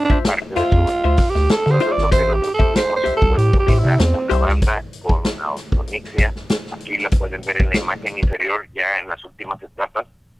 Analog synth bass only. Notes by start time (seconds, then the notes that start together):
0.10 F2
0.57 F2
0.72 F2
1.04 D2
1.35 D2
1.67 D3
1.98 G#1
2.12 A1
2.60 C2
3.06 C2
3.22 C2
3.38 A2
3.69 A2
3.85 C3
4.00 E2
4.31 C2
4.48 C#2